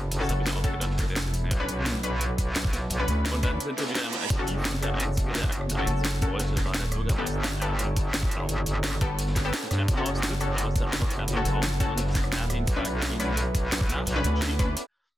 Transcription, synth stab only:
0.20 C#4 F#4 A4
0.64 C#4 F#4 A4
1.60 C#4 D4 B4
2.03 C#4 D4 B4
2.99 C#4 D4 B4
3.43 C#4 D4 B4
4.39 C#4 F#4 A4
4.83 C#4 F#4 A4
5.78 C#4 F#4 A4
6.22 C#4 F#4 A4
7.18 B3 G4 A4
7.62 B3 G4 A4
9.01 B3 G4 A4
9.45 B3 G4 A4
9.97 C#4 F#4 A4
10.41 C#4 F#4 A4
11.37 C#4 F#4 A4
11.80 C#4 F#4 A4
12.76 C#4 D4 B4
13.20 C#4 D4 B4
14.16 C#4 D4 B4
14.59 C#4 D4 B4

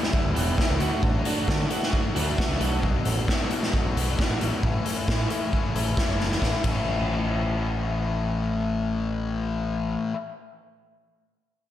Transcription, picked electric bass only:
0.24 D2
0.37 E1
0.70 C#2
0.81 D2
1.04 A1
1.48 D3
2.15 D2
2.48 C#2
2.60 B1
3.05 A1
3.85 A1
3.96 B1
4.30 A1
4.43 A1
4.63 A1
5.08 A2
5.75 A1
6.08 F#1
6.43 A1
6.64 A1

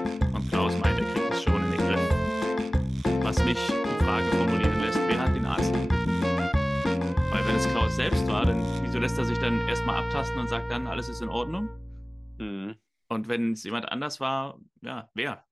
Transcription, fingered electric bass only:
0.21 C2
0.53 F2
0.84 A#1
1.48 F2
1.79 F2
2.11 F1
2.74 C2
3.06 C2
3.37 A#1
4.00 F2
4.32 F2
4.64 F1
5.27 C2
5.58 C2
5.90 A#1
6.06 F2
6.53 C#2
6.85 F2
7.17 F1
7.34 C2
7.81 A1
8.12 C2
8.44 A#1

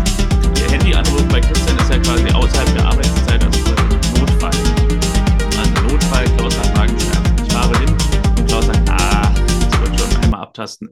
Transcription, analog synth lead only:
0.31 G4
1.05 E4
1.80 E4
2.54 A4
4.27 G#4
5.02 G4
5.76 G4
6.51 F4
8.24 G4
8.99 F4
9.73 F4

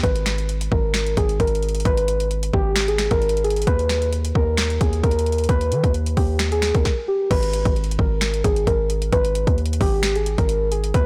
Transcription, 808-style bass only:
0.03 G#1
0.72 G#1
1.17 G#1
1.40 G#1
1.85 G#1
2.53 G#1
3.11 G#1
3.67 D#2
4.35 D#2
4.81 D#2
5.04 D#2
5.49 D#2
5.72 D#3
5.84 D#2
6.17 D#2
6.75 D#2
7.31 G#1
7.65 G#1
7.99 G#1
8.44 G#1
8.67 G#1
9.12 G#1
9.47 D#2
9.81 G#1
10.38 G#1
10.94 D#2

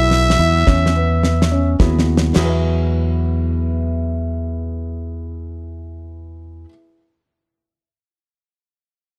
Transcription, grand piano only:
Already playing: E4
0.39 E4
0.67 C#4
0.95 B3
1.52 C#4
1.80 B3
2.36 E4
2.40 G#4 B4
2.48 E5

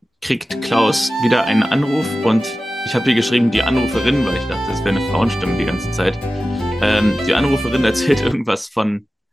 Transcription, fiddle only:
0.70 G5
1.09 A5
1.47 G5
1.65 E5
1.84 E5
2.22 D5
2.41 D5
2.60 G5
3.54 E5
3.74 D5
3.92 C5
4.11 C5
4.50 A4
4.88 B4
5.26 D5
5.46 D5
6.60 A4
6.71 B4
6.79 C5
7.18 E5
7.36 D5
7.74 C5
8.11 B4

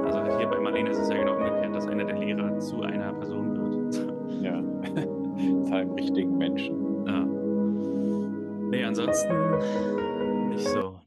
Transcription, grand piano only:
0.05 E5
0.28 C#5
0.51 B4
0.73 B4
0.96 A#4
1.18 C#5
1.41 D#5
9.08 D#5
9.30 C#5
9.53 B4
9.75 B4
9.98 A#4
10.20 B4
10.66 C#5

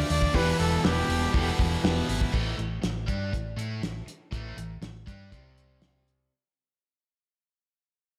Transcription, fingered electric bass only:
0.10 D#2
0.34 E1
0.59 E1
0.84 E1
1.09 E1
1.34 E1
1.59 E1
1.84 E1
2.09 G#1
2.34 A1
2.58 A1
2.83 A1
3.08 G2
3.33 A1
3.57 A2
3.82 A1
4.32 A1
4.57 A1
4.81 A1
5.07 G2
5.32 C2

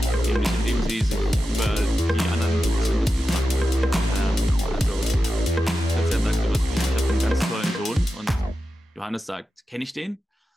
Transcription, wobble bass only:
Already playing: A#1
0.46 A1
1.11 G1
1.33 A1
1.55 A1
1.98 E2
2.63 A1
3.07 C2
3.94 A1
4.16 A1
4.81 A1
5.03 A1
5.46 E2
6.11 A1
6.55 C2
8.29 G1

